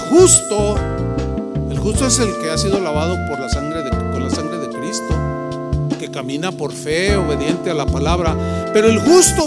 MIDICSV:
0, 0, Header, 1, 8, 480
1, 0, Start_track
1, 0, Tempo, 789474
1, 1186, Time_signature, 4, 2, 24, 8
1, 5717, End_track
2, 0, Start_track
2, 0, Title_t, "Flugelhorn"
2, 0, Program_c, 0, 56
2, 0, Note_on_c, 0, 76, 98
2, 953, Note_off_c, 0, 76, 0
2, 1216, Note_on_c, 0, 74, 94
2, 1618, Note_off_c, 0, 74, 0
2, 1639, Note_on_c, 0, 76, 70
2, 1684, Note_on_c, 0, 77, 95
2, 1693, Note_off_c, 0, 76, 0
2, 2153, Note_on_c, 0, 76, 94
2, 2162, Note_off_c, 0, 77, 0
2, 2630, Note_off_c, 0, 76, 0
2, 2635, Note_on_c, 0, 74, 82
2, 2855, Note_off_c, 0, 74, 0
2, 2879, Note_on_c, 0, 72, 77
2, 3569, Note_off_c, 0, 72, 0
2, 5033, Note_on_c, 0, 76, 102
2, 5525, Note_on_c, 0, 79, 97
2, 5534, Note_off_c, 0, 76, 0
2, 5717, Note_off_c, 0, 79, 0
2, 5717, End_track
3, 0, Start_track
3, 0, Title_t, "Clean electric guitar"
3, 0, Program_c, 1, 27
3, 358, Note_on_c, 1, 70, 62
3, 361, Note_on_c, 1, 62, 53
3, 461, Note_off_c, 1, 70, 0
3, 463, Note_off_c, 1, 62, 0
3, 465, Note_on_c, 1, 72, 70
3, 470, Note_on_c, 1, 64, 57
3, 588, Note_off_c, 1, 72, 0
3, 591, Note_off_c, 1, 64, 0
3, 599, Note_on_c, 1, 70, 62
3, 602, Note_on_c, 1, 62, 56
3, 1163, Note_off_c, 1, 70, 0
3, 1165, Note_off_c, 1, 62, 0
3, 5717, End_track
4, 0, Start_track
4, 0, Title_t, "Tine electric piano"
4, 0, Program_c, 2, 4
4, 0, Control_c, 2, 64, 127
4, 0, Note_on_c, 2, 60, 67
4, 0, Note_on_c, 2, 67, 61
4, 0, Note_on_c, 2, 70, 66
4, 0, Note_on_c, 2, 76, 75
4, 456, Note_off_c, 2, 60, 0
4, 456, Note_on_c, 2, 60, 70
4, 461, Note_off_c, 2, 67, 0
4, 461, Note_on_c, 2, 67, 69
4, 469, Note_off_c, 2, 70, 0
4, 469, Note_on_c, 2, 70, 70
4, 475, Note_off_c, 2, 76, 0
4, 475, Note_on_c, 2, 76, 87
4, 954, Note_off_c, 2, 60, 0
4, 956, Note_off_c, 2, 67, 0
4, 960, Note_off_c, 2, 70, 0
4, 963, Note_off_c, 2, 76, 0
4, 1176, Note_on_c, 2, 58, 63
4, 1183, Note_on_c, 2, 65, 54
4, 1191, Note_on_c, 2, 69, 53
4, 1193, Control_c, 2, 64, 0
4, 1195, Note_on_c, 2, 74, 65
4, 1311, Control_c, 2, 64, 127
4, 1842, Note_off_c, 2, 58, 0
4, 1846, Note_off_c, 2, 65, 0
4, 1850, Note_off_c, 2, 69, 0
4, 1852, Note_off_c, 2, 74, 0
4, 2373, Note_on_c, 2, 58, 60
4, 2382, Note_on_c, 2, 65, 61
4, 2387, Note_on_c, 2, 69, 57
4, 2397, Note_on_c, 2, 76, 73
4, 2873, Note_off_c, 2, 58, 0
4, 2877, Note_off_c, 2, 65, 0
4, 2880, Note_off_c, 2, 69, 0
4, 2885, Note_off_c, 2, 76, 0
4, 3097, Note_on_c, 2, 50, 64
4, 3102, Note_on_c, 2, 60, 60
4, 3109, Note_on_c, 2, 65, 61
4, 3115, Control_c, 2, 64, 0
4, 3115, Note_on_c, 2, 76, 67
4, 3223, Control_c, 2, 64, 127
4, 3763, Note_off_c, 2, 50, 0
4, 3765, Note_off_c, 2, 60, 0
4, 3769, Note_off_c, 2, 65, 0
4, 3772, Note_off_c, 2, 76, 0
4, 4298, Note_on_c, 2, 50, 74
4, 4305, Note_on_c, 2, 60, 67
4, 4311, Note_on_c, 2, 64, 65
4, 4317, Note_on_c, 2, 76, 98
4, 4352, Note_off_c, 2, 64, 0
4, 4352, Note_on_c, 2, 65, 76
4, 4795, Note_off_c, 2, 50, 0
4, 4798, Note_off_c, 2, 60, 0
4, 4805, Note_off_c, 2, 76, 0
4, 4822, Note_off_c, 2, 65, 0
4, 5016, Note_on_c, 2, 53, 67
4, 5024, Note_on_c, 2, 64, 61
4, 5028, Note_on_c, 2, 67, 55
4, 5034, Control_c, 2, 64, 0
4, 5036, Note_on_c, 2, 69, 81
4, 5149, Control_c, 2, 64, 127
4, 5682, Note_off_c, 2, 53, 0
4, 5686, Note_off_c, 2, 64, 0
4, 5688, Note_off_c, 2, 67, 0
4, 5692, Note_off_c, 2, 69, 0
4, 5717, End_track
5, 0, Start_track
5, 0, Title_t, "Woodwind section"
5, 0, Program_c, 3, 71
5, 5012, Note_on_c, 3, 57, 84
5, 5015, Note_on_c, 3, 60, 76
5, 5017, Note_on_c, 3, 53, 81
5, 5017, Note_on_c, 3, 67, 93
5, 5717, Note_off_c, 3, 53, 0
5, 5717, Note_off_c, 3, 57, 0
5, 5717, Note_off_c, 3, 60, 0
5, 5717, Note_off_c, 3, 67, 0
5, 5717, End_track
6, 0, Start_track
6, 0, Title_t, "Fingered electric bass"
6, 0, Program_c, 4, 33
6, 116, Note_on_c, 4, 34, 68
6, 200, Note_off_c, 4, 34, 0
6, 356, Note_on_c, 4, 36, 65
6, 440, Note_off_c, 4, 36, 0
6, 468, Note_on_c, 4, 31, 81
6, 566, Note_off_c, 4, 31, 0
6, 595, Note_on_c, 4, 34, 80
6, 680, Note_off_c, 4, 34, 0
6, 707, Note_on_c, 4, 36, 87
6, 806, Note_off_c, 4, 36, 0
6, 948, Note_on_c, 4, 38, 80
6, 1046, Note_off_c, 4, 38, 0
6, 1075, Note_on_c, 4, 36, 83
6, 1160, Note_off_c, 4, 36, 0
6, 1187, Note_on_c, 4, 34, 88
6, 1370, Note_off_c, 4, 34, 0
6, 1554, Note_on_c, 4, 38, 82
6, 1639, Note_off_c, 4, 38, 0
6, 1793, Note_on_c, 4, 41, 92
6, 1978, Note_off_c, 4, 41, 0
6, 2387, Note_on_c, 4, 41, 93
6, 2670, Note_off_c, 4, 41, 0
6, 3109, Note_on_c, 4, 38, 88
6, 3208, Note_off_c, 4, 38, 0
6, 3483, Note_on_c, 4, 50, 87
6, 3565, Note_off_c, 4, 50, 0
6, 4311, Note_on_c, 4, 38, 91
6, 4493, Note_off_c, 4, 38, 0
6, 4792, Note_on_c, 4, 40, 78
6, 4974, Note_off_c, 4, 40, 0
6, 5030, Note_on_c, 4, 41, 103
6, 5212, Note_off_c, 4, 41, 0
6, 5396, Note_on_c, 4, 43, 87
6, 5481, Note_off_c, 4, 43, 0
6, 5635, Note_on_c, 4, 36, 85
6, 5717, Note_off_c, 4, 36, 0
6, 5717, End_track
7, 0, Start_track
7, 0, Title_t, "Muted fingered electric bass strokes"
7, 1667, Note_on_c, 9, 29, 46
7, 1728, Note_off_c, 9, 29, 0
7, 2278, Note_on_c, 9, 29, 43
7, 2338, Note_off_c, 9, 29, 0
7, 3349, Note_on_c, 9, 29, 42
7, 3410, Note_off_c, 9, 29, 0
7, 4202, Note_on_c, 9, 29, 41
7, 4262, Note_off_c, 9, 29, 0
7, 5506, Note_on_c, 9, 29, 49
7, 5566, Note_off_c, 9, 29, 0
7, 5717, End_track
8, 0, Start_track
8, 0, Title_t, "Drums"
8, 113, Note_on_c, 9, 42, 50
8, 174, Note_off_c, 9, 42, 0
8, 228, Note_on_c, 9, 42, 69
8, 289, Note_off_c, 9, 42, 0
8, 466, Note_on_c, 9, 42, 64
8, 468, Note_on_c, 9, 36, 83
8, 527, Note_off_c, 9, 42, 0
8, 528, Note_off_c, 9, 36, 0
8, 593, Note_on_c, 9, 42, 41
8, 654, Note_off_c, 9, 42, 0
8, 712, Note_on_c, 9, 38, 53
8, 773, Note_off_c, 9, 38, 0
8, 834, Note_on_c, 9, 48, 57
8, 895, Note_off_c, 9, 48, 0
8, 943, Note_on_c, 9, 45, 75
8, 1004, Note_off_c, 9, 45, 0
8, 1071, Note_on_c, 9, 43, 73
8, 1132, Note_off_c, 9, 43, 0
8, 1180, Note_on_c, 9, 49, 79
8, 1185, Note_on_c, 9, 36, 115
8, 1241, Note_off_c, 9, 49, 0
8, 1245, Note_off_c, 9, 36, 0
8, 1422, Note_on_c, 9, 42, 75
8, 1483, Note_off_c, 9, 42, 0
8, 1552, Note_on_c, 9, 42, 52
8, 1613, Note_off_c, 9, 42, 0
8, 1654, Note_on_c, 9, 42, 91
8, 1662, Note_on_c, 9, 38, 91
8, 1715, Note_off_c, 9, 42, 0
8, 1723, Note_off_c, 9, 38, 0
8, 1796, Note_on_c, 9, 42, 28
8, 1857, Note_off_c, 9, 42, 0
8, 1903, Note_on_c, 9, 42, 67
8, 1964, Note_off_c, 9, 42, 0
8, 2025, Note_on_c, 9, 42, 57
8, 2086, Note_off_c, 9, 42, 0
8, 2142, Note_on_c, 9, 42, 76
8, 2143, Note_on_c, 9, 36, 86
8, 2203, Note_off_c, 9, 42, 0
8, 2204, Note_off_c, 9, 36, 0
8, 2382, Note_on_c, 9, 42, 71
8, 2387, Note_on_c, 9, 36, 89
8, 2443, Note_off_c, 9, 42, 0
8, 2448, Note_off_c, 9, 36, 0
8, 2518, Note_on_c, 9, 42, 49
8, 2578, Note_off_c, 9, 42, 0
8, 2624, Note_on_c, 9, 42, 84
8, 2629, Note_on_c, 9, 38, 105
8, 2685, Note_off_c, 9, 42, 0
8, 2690, Note_off_c, 9, 38, 0
8, 2758, Note_on_c, 9, 42, 35
8, 2819, Note_off_c, 9, 42, 0
8, 2864, Note_on_c, 9, 42, 52
8, 2925, Note_off_c, 9, 42, 0
8, 2999, Note_on_c, 9, 42, 46
8, 3059, Note_off_c, 9, 42, 0
8, 3108, Note_on_c, 9, 36, 105
8, 3108, Note_on_c, 9, 42, 78
8, 3169, Note_off_c, 9, 36, 0
8, 3169, Note_off_c, 9, 42, 0
8, 3352, Note_on_c, 9, 42, 74
8, 3413, Note_off_c, 9, 42, 0
8, 3481, Note_on_c, 9, 42, 55
8, 3482, Note_on_c, 9, 36, 88
8, 3542, Note_off_c, 9, 42, 0
8, 3543, Note_off_c, 9, 36, 0
8, 3587, Note_on_c, 9, 42, 101
8, 3595, Note_on_c, 9, 38, 93
8, 3648, Note_off_c, 9, 42, 0
8, 3656, Note_off_c, 9, 38, 0
8, 3834, Note_on_c, 9, 42, 63
8, 3894, Note_off_c, 9, 42, 0
8, 3956, Note_on_c, 9, 42, 50
8, 4017, Note_off_c, 9, 42, 0
8, 4074, Note_on_c, 9, 42, 74
8, 4135, Note_off_c, 9, 42, 0
8, 4202, Note_on_c, 9, 42, 33
8, 4263, Note_off_c, 9, 42, 0
8, 4311, Note_on_c, 9, 36, 84
8, 4311, Note_on_c, 9, 42, 66
8, 4372, Note_off_c, 9, 36, 0
8, 4372, Note_off_c, 9, 42, 0
8, 4445, Note_on_c, 9, 42, 47
8, 4506, Note_off_c, 9, 42, 0
8, 4552, Note_on_c, 9, 42, 90
8, 4556, Note_on_c, 9, 38, 105
8, 4612, Note_off_c, 9, 42, 0
8, 4617, Note_off_c, 9, 38, 0
8, 4685, Note_on_c, 9, 42, 34
8, 4746, Note_off_c, 9, 42, 0
8, 4789, Note_on_c, 9, 42, 57
8, 4791, Note_on_c, 9, 36, 72
8, 4850, Note_off_c, 9, 42, 0
8, 4852, Note_off_c, 9, 36, 0
8, 4920, Note_on_c, 9, 36, 79
8, 4921, Note_on_c, 9, 42, 48
8, 4980, Note_off_c, 9, 36, 0
8, 4982, Note_off_c, 9, 42, 0
8, 5030, Note_on_c, 9, 36, 106
8, 5033, Note_on_c, 9, 42, 72
8, 5090, Note_off_c, 9, 36, 0
8, 5094, Note_off_c, 9, 42, 0
8, 5268, Note_on_c, 9, 42, 72
8, 5329, Note_off_c, 9, 42, 0
8, 5398, Note_on_c, 9, 42, 59
8, 5459, Note_off_c, 9, 42, 0
8, 5505, Note_on_c, 9, 42, 98
8, 5513, Note_on_c, 9, 38, 89
8, 5565, Note_off_c, 9, 42, 0
8, 5573, Note_off_c, 9, 38, 0
8, 5645, Note_on_c, 9, 42, 34
8, 5706, Note_off_c, 9, 42, 0
8, 5717, End_track
0, 0, End_of_file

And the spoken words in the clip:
justo el justo es el que ha sido lavado por la sangre con la sangre de Cristo, que camina por fe, obediente a la palabra. Pero el justo